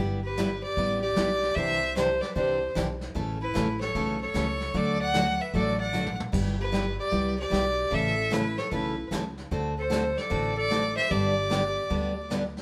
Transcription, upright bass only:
0.00 0.61 G1 medium
0.77 1.11 A1 medium
1.17 1.51 B1 medium
1.57 2.20 C2 medium
2.36 2.70 C2 medium
2.76 3.09 B1 medium
3.15 3.47 A1 medium
3.55 3.89 A1 medium
3.95 4.29 B1 medium
4.34 4.68 C#2 medium
4.74 5.38 D2 medium
5.54 6.17 A1 medium
6.33 6.97 G1 medium
7.12 7.46 C2 medium
7.52 7.86 B1 medium
7.92 8.56 A1 medium
8.72 9.06 B1 medium
9.11 9.45 C#2 medium
9.51 10.15 D2 medium
10.31 10.95 A1 medium
11.11 11.75 G1 medium
11.91 12.54 D2 medium

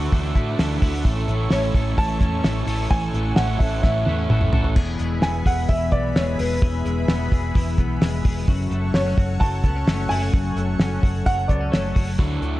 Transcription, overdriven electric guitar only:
0.00 0.11 A3 medium
0.00 0.13 D4 medium
0.00 0.12 F#4 medium
0.12 0.35 E3 medium
0.12 0.36 A3 medium
0.12 0.36 D4 medium
0.12 0.34 F#4 medium
0.36 0.59 A3 medium
0.36 0.59 D4 medium
0.36 0.59 F#4 medium
0.59 0.82 D3 medium
0.59 0.82 E3 medium
0.59 0.83 A3 medium
0.59 0.82 D4 medium
0.59 0.81 F#4 medium
0.82 1.05 A3 medium
0.82 1.06 D4 medium
0.82 1.05 F#4 medium
1.05 1.28 A2 medium
1.05 1.28 E3 medium
1.05 1.29 A3 medium
1.05 1.29 C#4 loud
1.05 1.27 E4 loud
1.28 1.51 A3 soft
1.28 1.51 C#4 medium
1.28 1.51 E4 medium
1.51 1.74 A2 medium
1.51 1.75 E3 medium
1.51 1.75 A3 medium
1.51 1.75 C#4 medium
1.51 1.74 E4 medium
1.75 1.97 A3 soft
1.75 1.98 C#4 medium
1.75 1.98 E4 medium
1.97 2.21 E3 medium
1.97 2.21 A3 medium
1.97 2.20 C#4 medium
1.97 2.18 E4 medium
2.19 2.43 A3 soft
2.19 2.43 C#4 soft
2.19 2.44 E4 medium
2.43 2.67 A2 medium
2.43 2.67 E3 medium
2.43 2.67 A3 medium
2.43 2.66 C#4 medium
2.43 2.65 E4 medium
2.66 2.89 A3 soft
2.66 2.90 C#4 medium
2.66 2.90 E4 medium
2.89 3.13 A2 medium
2.89 3.14 E3 medium
2.89 3.14 A3 medium
2.89 3.14 C#4 medium
2.89 3.12 E4 medium
3.13 3.36 A3 soft
3.13 3.37 C#4 soft
3.13 3.37 E4 medium
3.36 3.60 A2 medium
3.36 3.60 E3 medium
3.36 3.60 A3 medium
3.36 3.59 C#4 medium
3.36 3.58 E4 loud
3.59 3.82 A3 medium
3.59 3.83 C#4 medium
3.59 3.83 E4 medium
3.82 4.06 E3 medium
3.82 4.07 A3 medium
3.82 4.06 C#4 medium
3.82 4.04 E4 medium
4.05 4.29 A3 soft
4.05 4.30 C#4 soft
4.05 4.29 E4 medium
4.30 4.53 A2 medium
4.30 4.53 E3 medium
4.30 4.54 A3 medium
4.30 4.52 C#4 medium
4.30 4.51 E4 medium
4.52 4.78 A3 soft
4.52 4.77 C#4 soft
4.52 4.76 E4 medium
12.18 12.42 D3 medium
12.18 12.42 F#3 medium
12.18 12.42 A3 loud
12.18 12.40 E4 loud
12.41 12.59 F#3 medium
12.41 12.59 A3 medium
12.41 12.59 E4 medium

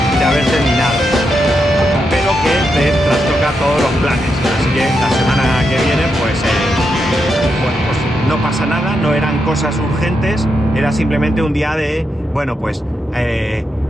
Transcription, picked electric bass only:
0.12 0.24 C2 loud
0.29 0.40 C2 loud
0.46 0.57 C2 medium
0.62 0.74 F1 loud
0.78 1.01 F1 loud
1.11 1.34 E1 loud
1.45 1.56 D1 loud
1.61 1.73 D1 medium
1.77 1.89 C2 medium
1.93 2.05 F#1 medium
2.10 2.38 G1 loud
2.44 2.71 G1 medium
2.77 2.91 D2 medium
2.94 3.07 G1 medium
3.09 3.23 E1 medium
3.27 3.41 F1 medium
3.43 3.57 F1 loud
3.59 3.73 C2 medium
3.76 3.90 F1 medium
3.94 4.07 A1 medium
4.11 4.24 F1 medium
4.27 4.40 F1 medium
4.43 4.57 F1 medium
4.60 4.74 C2 medium
4.76 5.03 C2 loud
5.09 5.37 C2 medium
5.43 5.57 G1 medium
5.60 5.74 C2 medium
5.75 5.90 E1 medium
5.94 6.07 F1 medium
6.09 6.23 F1 medium
6.25 6.39 C2 medium
6.42 6.56 F1 medium
6.59 6.73 A1 medium
6.77 6.91 F1 medium
6.92 7.06 F1 medium
7.10 7.24 F1 medium
7.26 7.40 F1 medium
7.43 11.40 D1 loud

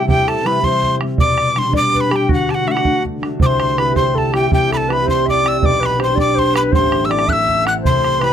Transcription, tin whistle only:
0.09 0.30 G5 loud
0.28 0.48 A5 medium
0.47 0.66 B5 medium
0.64 0.95 C6 medium
1.20 1.60 D6 loud
1.58 1.75 C6 loud
1.77 1.97 D6 loud
1.97 2.02 D6 medium
2.01 2.17 B5 medium
2.16 2.32 G5 medium
2.34 2.52 F#5 medium
2.51 2.69 F#5 medium
2.51 2.55 A5 medium
2.68 2.72 E5 medium
2.68 3.03 F#5 medium
3.43 3.80 C6 loud
3.43 3.47 D6 medium
3.79 3.96 B5 medium
3.96 4.20 C6 medium
4.18 4.35 A5 medium
4.36 4.51 G5 medium
4.54 4.71 G5 medium
4.73 4.94 A5 medium
4.73 4.78 B5 medium
4.93 5.09 B5 medium
5.10 5.27 C6 medium
5.29 5.50 D6 medium
5.48 5.67 E6 loud
5.66 5.87 D6 loud
5.86 6.02 B5 loud
6.04 6.18 C6 medium
6.21 6.40 D6 medium
6.39 6.56 C6 loud
6.57 6.62 B5 medium
6.75 7.07 C6 loud
7.05 7.13 E6 medium
7.11 7.31 D6 loud
7.29 7.66 E6 loud
7.29 7.34 F#6 medium
7.68 7.74 F#6 loud
7.86 8.26 C6 loud
8.24 8.33 B5 loud

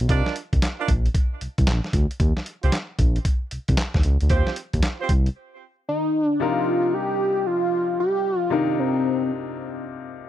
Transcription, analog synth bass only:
0.01 0.07 B1 medium
0.09 0.22 C2 loud
0.53 0.60 C2 medium
0.89 1.08 A#1 medium
1.41 1.48 C2 soft
1.59 1.65 C2 medium
1.68 1.80 A#1 medium
1.94 2.06 D2 medium
2.20 2.33 D#2 loud
2.64 2.70 C2 medium
2.99 3.19 A#1 medium
3.52 3.59 C2 soft
3.69 3.76 C2 medium
3.95 4.02 D#2 medium
4.05 4.17 C#2 medium
4.22 4.29 D2 medium
4.30 4.43 D#2 loud
4.74 4.81 D#2 medium
5.09 5.29 C2 medium

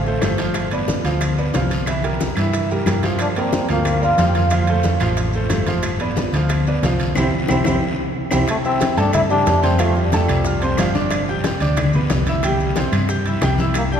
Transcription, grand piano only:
0.06 0.19 A3 medium
0.06 0.20 A4 medium
0.06 0.20 C5 medium
0.23 0.36 A3 medium
0.23 0.36 A4 medium
0.23 0.37 C5 medium
0.39 0.66 F3 medium
0.39 0.66 F4 medium
0.39 0.66 F5 medium
0.72 0.99 B3 medium
0.72 0.99 B4 medium
0.72 0.99 D5 medium
1.05 1.32 F3 medium
1.05 1.32 F4 medium
1.05 1.32 F5 medium
1.38 1.51 B3 medium
1.38 1.51 B4 medium
1.38 1.52 D5 medium
1.53 1.81 F3 medium
1.53 1.81 F4 medium
1.53 1.81 F5 medium
1.88 2.01 E3 medium
1.88 2.01 E4 medium
1.88 2.01 E5 medium
2.04 2.31 G3 medium
2.04 2.31 G4 medium
2.04 2.31 A#4 medium
2.38 2.65 E3 medium
2.38 2.65 E4 medium
2.38 2.65 E5 medium
2.70 2.84 G3 medium
2.70 2.84 G4 medium
2.70 2.84 A#4 medium
2.87 3.00 G3 medium
2.87 3.00 G4 medium
2.87 3.00 A#4 medium
3.03 3.30 F3 medium
3.03 3.30 F4 medium
3.03 3.31 F5 medium
3.37 3.64 A#3 medium
3.37 3.64 A#4 medium
3.37 3.64 D5 medium
3.69 3.96 F3 medium
3.69 3.96 F4 medium
3.69 3.96 F5 medium
4.01 4.15 A#3 medium
4.01 4.15 A#4 medium
4.01 4.15 D5 medium
4.19 4.46 F3 medium
4.19 4.46 F4 medium
4.19 4.46 F5 medium
4.52 4.65 F3 medium
4.52 4.65 F4 medium
4.52 4.65 F5 medium
4.69 4.96 A3 medium
4.69 4.96 A4 medium
4.69 4.96 C5 medium
5.01 5.28 F3 medium
5.01 5.28 F4 medium
5.01 5.28 F5 medium
5.34 5.48 A3 medium
5.34 5.48 A4 medium
5.34 5.48 C5 medium
5.51 5.65 A3 medium
5.51 5.65 A4 medium
5.51 5.65 C5 medium
5.67 5.94 F3 medium
5.67 5.94 F4 medium
5.67 5.95 F5 medium
6.01 6.27 B3 medium
6.01 6.27 B4 medium
6.01 6.28 D5 medium
6.35 6.61 F3 medium
6.35 6.61 F4 medium
6.35 6.62 F5 medium
6.67 6.80 B3 medium
6.67 6.80 B4 medium
6.67 6.81 D5 medium
6.84 7.10 F3 medium
6.84 7.11 F4 medium
6.84 7.11 F5 medium
7.17 7.27 C4 medium
7.17 7.27 E4 medium
7.17 7.27 G4 medium
7.49 7.60 C4 medium
7.49 7.60 E4 medium
7.49 7.60 G4 medium
7.66 7.76 C4 medium
7.66 7.76 E4 medium
7.66 7.76 G4 medium
8.32 8.42 C4 loud
8.32 8.42 E4 medium
8.32 8.42 G4 loud
8.65 8.91 E4 medium
8.65 8.92 E5 medium
8.65 8.92 E6 medium
8.97 9.24 A3 medium
8.97 9.24 A4 medium
8.97 9.24 A5 medium
9.29 9.56 G3 medium
9.29 9.57 G4 medium
9.29 9.57 G5 medium
9.63 9.76 C4 medium
9.63 9.76 C5 medium
9.63 9.77 C6 medium
9.78 10.06 F3 medium
9.78 10.06 F4 medium
9.78 10.06 F5 medium
10.13 10.40 A3 medium
10.13 10.40 A4 medium
10.13 10.40 A5 medium
10.47 10.60 F4 medium
10.47 10.60 F5 medium
10.47 10.60 F6 medium
10.62 10.75 C4 medium
10.62 10.76 C5 medium
10.62 10.76 C6 medium
10.79 10.92 F3 medium
10.79 10.93 F4 medium
10.79 10.93 F5 medium
10.94 11.21 D4 medium
10.94 11.22 D5 medium
10.94 11.22 D6 medium
11.29 11.55 G4 medium
11.29 11.55 G5 medium
11.29 11.56 G6 medium
11.61 11.88 D4 medium
11.61 11.88 D5 medium
11.61 11.88 D6 medium
11.95 12.21 B3 medium
11.95 12.21 B4 medium
11.95 12.22 B5 medium
12.28 12.41 E4 medium
12.28 12.41 E5 medium
12.28 12.41 E6 medium
12.44 12.71 G3 medium
12.44 12.71 G4 medium
12.44 12.71 G5 medium
12.78 13.04 C4 medium
12.78 13.04 C5 medium
12.78 13.04 C6 medium
13.09 13.23 G4 medium
13.09 13.23 G5 medium
13.09 13.23 G6 medium
13.26 13.40 E4 medium
13.26 13.40 E5 medium
13.26 13.40 E6 medium
13.43 13.56 G3 medium
13.43 13.56 G4 medium
13.43 13.56 G5 medium
13.59 13.86 E4 medium
13.59 13.86 E5 medium
13.59 13.87 E6 medium
13.91 14.00 G4 medium
13.91 14.00 G5 medium
13.91 14.00 G6 medium

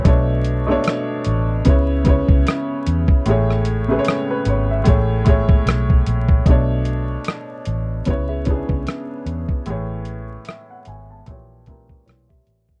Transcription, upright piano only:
0.04 0.57 B2 medium
0.04 0.58 A3 medium
0.04 0.58 D4 medium
0.08 0.59 C#5 medium
0.66 1.65 B2 medium
0.66 1.66 A3 medium
0.66 1.67 D4 medium
0.71 1.67 C#5 loud
1.65 2.00 C#3 medium
1.65 2.01 B3 medium
1.65 2.01 E4 medium
1.69 2.02 C#5 loud
2.04 3.09 C#3 medium
2.04 3.10 B3 medium
2.04 3.11 E4 medium
2.09 3.11 C#5 loud
3.26 3.78 A2 medium
3.26 3.79 A3 medium
3.26 3.80 G#4 medium
3.31 3.80 C#5 medium
3.88 4.86 C#3 medium
3.88 4.84 A3 medium
3.88 4.85 G#4 medium
3.92 3.96 B4 medium
3.99 4.11 C#5 loud
4.31 4.46 B4 medium
4.49 4.69 C#5 medium
4.71 5.08 E5 medium
4.84 5.20 A2 medium
4.84 5.20 A3 medium
4.84 5.21 G#4 medium
4.88 5.22 C#5 medium
5.25 6.29 A2 medium
5.25 6.30 A3 medium
5.25 6.31 G#4 medium
5.29 6.31 C#5 loud
6.46 7.84 B2 medium
6.46 7.84 A3 medium
6.46 7.85 D4 medium
6.51 7.86 C#5 medium
8.06 8.41 C#3 medium
8.06 8.41 B3 medium
8.06 8.42 E4 medium
8.10 8.43 C#5 medium
8.46 9.50 C#3 medium
8.46 9.51 B3 medium
8.46 8.55 D4 medium
8.50 9.52 G#4 medium
8.55 9.55 E4 medium
9.66 11.04 A2 medium
9.66 11.04 E3 medium
9.66 11.05 G#4 medium
9.66 11.06 C#5 medium
10.48 10.68 E5 medium
10.70 10.86 F#5 medium
10.88 11.08 G#5 medium
11.10 11.47 A5 medium
11.26 11.61 A#2 medium
11.26 11.61 E3 medium
11.26 11.62 G4 medium
11.30 11.63 C#5 medium
11.67 12.70 A#2 medium
11.67 12.71 E3 medium
11.67 12.72 G4 medium
11.67 12.72 A#4 medium

